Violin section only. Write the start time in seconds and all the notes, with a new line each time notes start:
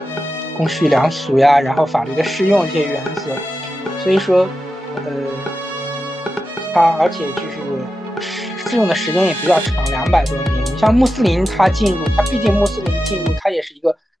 0.06 D#5
0.66 C#5
1.26 B4
1.66 D#5
2.06 D#5
3.26 E5
3.86 C#5
4.46 B4
4.86 A4
5.26 C#5
6.46 D#5
7.06 C#5
7.66 B4
8.06 G#4
8.46 G#4
9.66 D#5
10.26 C#5
10.86 B4
11.26 G#4
11.66 C#5
12.86 D#5